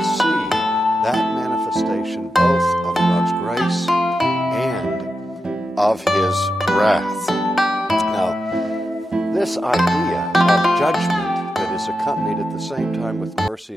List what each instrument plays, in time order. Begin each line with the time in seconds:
Already playing: nylon-string guitar G3 B3 D4, five-string banjo A4, quena A5
0.20 five-string banjo B4, quena B5
0.51 nylon-string guitar A2, five-string banjo A4, quena A5
1.12 nylon-string guitar A3 C4 E4, five-string banjo A4, quena A5
1.75 nylon-string guitar A3 C4 E4
2.36 nylon-string guitar F2, five-string banjo C5, quena C6
2.96 nylon-string guitar F3 A3 C4, five-string banjo A4, quena A5
3.57 nylon-string guitar F3 A3 C4, five-string banjo G4, quena G5
3.88 five-string banjo F4, quena F5
4.20 nylon-string guitar C3, five-string banjo E4, quena E5
4.83 nylon-string guitar G3 C4 E4
5.44 nylon-string guitar G3 C4 E4
6.06 nylon-string guitar G2, five-string banjo D5, quena D6
6.61 five-string banjo D5, quena D6
6.67 nylon-string guitar G3 B3 D4, five-string banjo B4, quena B5
7.27 nylon-string guitar G3 B3 D4, five-string banjo A4, quena A5
7.58 five-string banjo G4, quena G5
7.89 nylon-string guitar A2, five-string banjo E4, quena E5
8.51 nylon-string guitar A3 C4 E4
9.11 nylon-string guitar A3 C4 E4
9.74 nylon-string guitar F2, five-string banjo A4, quena A5
9.79 five-string banjo C5, quena C6
9.87 five-string banjo A4, quena A5
10.35 nylon-string guitar F3 A3 C4, five-string banjo G4, quena G5
10.41 five-string banjo F4, quena F5
10.48 five-string banjo G4, quena G5
10.57 five-string banjo G4, quena G5
10.64 five-string banjo F4, quena F5
10.94 nylon-string guitar F3 A3 C4, five-string banjo A4, quena A5
11.10 five-string banjo G4, quena G5
11.56 nylon-string guitar A2, five-string banjo A4, quena A5
12.16 nylon-string guitar E3 A3 C4
12.77 nylon-string guitar E3 A3 C4
13.38 nylon-string guitar G2, five-string banjo A4, quena A5